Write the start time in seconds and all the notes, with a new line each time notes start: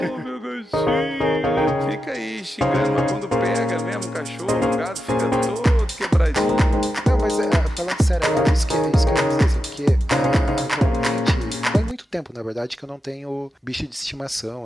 0.04 shaker
0.27 shaker
0.40 shaker
0.50 shaker
0.73 D#3 D#4 G#4 A#4 C#5 D#5, shaker
0.87 D#3 D#4 G#4 A#4 C#5 F5, shaker
0.97 shaker
1.11 shaker
1.20 D#3 D#4 G#4 A#4 C#5 G#5, shaker
1.34 shaker
1.44 D#3 D#4 G#4 A#4 C#5 F5, shaker
1.57 D#3 D#4 G#4 A#4 C#5 G5, shaker
1.67 C#3 D#4 G#4 A#4 C#5 G5, shaker
1.81 shaker
1.91 shaker
2.14 shaker
2.28 shaker
2.38 shaker
2.61 C#3 D#4 G#4 C5 C#5 F5, shaker
2.74 C#3 D#4 G#4 C5 C#5 F5, shaker
2.85 shaker
2.98 C#3 D#4 G#4 C5 C#5 F5, shaker
3.08 shaker
3.22 shaker
3.31 A#2 C#4 G#4 A#4 C5 F5, shaker
3.45 shaker
3.55 shaker
3.68 shaker
3.79 shaker
3.92 shaker
4.02 shaker
4.15 shaker
4.25 shaker
4.39 shaker
4.48 A#2 C#4 G#4 A#4 C5 D#5, shaker
4.62 A#2 C#4 G#4 A#4 C5 F5, shaker
4.72 shaker
4.86 shaker
4.96 shaker
5.08 A#2 C#4 G#4 A#4 C5 G#5, shaker
5.19 shaker
5.32 A#2 C#4 G#4 A#4 C5 G5, shaker
5.43 shaker
5.56 shaker
5.66 kick, clap, closed hi-hat
5.79 closed hi-hat
5.89 open hi-hat
6.02 clap, closed hi-hat
6.12 kick, closed hi-hat
6.26 closed hi-hat
6.36 G#3 D#4 G#4 A#4 C5 G5, clap, open hi-hat
6.49 G#3 D#4 G#4 A#4 C5 G5, closed hi-hat
6.59 kick, clap, closed hi-hat
6.73 G#3 D#4 G#4 A#4 C5 G5, closed hi-hat
6.83 open hi-hat
6.96 clap, closed hi-hat
7.06 G#3 D#4 G#4 A#4 C5 G5, kick, closed hi-hat
7.20 closed hi-hat
7.30 open hi-hat
7.43 closed hi-hat
7.53 kick, clap, closed hi-hat
7.66 closed hi-hat
7.77 open hi-hat
7.90 clap, closed hi-hat
8.00 kick, closed hi-hat
8.13 closed hi-hat
8.23 D#3 D#4 G#4 A#4 C#5 D#5, clap, open hi-hat
8.37 D#3 D#4 G#4 A#4 C#5 F5, closed hi-hat
8.47 kick, clap, closed hi-hat
8.60 open hi-hat
8.70 D#3 D#4 G#4 A#4 C#5 G#5, open hi-hat
8.84 closed hi-hat
8.94 D#3 D#4 G#4 A#4 C#5 F5, kick, closed hi-hat
9.07 D#3 D#4 G#4 A#4 C#5 G5, closed hi-hat
9.17 C#3 D#4 G#4 A#4 C#5 G5, clap, open hi-hat
9.30 closed hi-hat
9.41 kick, clap, closed hi-hat
9.54 closed hi-hat
9.64 open hi-hat
9.77 closed hi-hat
9.87 kick, closed hi-hat
10.01 closed hi-hat
10.11 C#3 D#4 G#4 C5 C#5 F5, clap, open hi-hat
10.24 C#3 D#4 G#4 C5 C#5 F5, closed hi-hat
10.34 kick, clap, closed hi-hat
10.48 C#3 D#4 G#4 C5 C#5 F5, closed hi-hat
10.58 open hi-hat
10.71 clap, closed hi-hat
10.81 A#2 C#4 G#4 A#4 C5 F5, kick, closed hi-hat
10.95 closed hi-hat
11.05 clap, open hi-hat
11.18 closed hi-hat
11.28 kick, clap, closed hi-hat
11.41 closed hi-hat
11.52 open hi-hat
11.65 clap, closed hi-hat
11.75 kick, closed hi-hat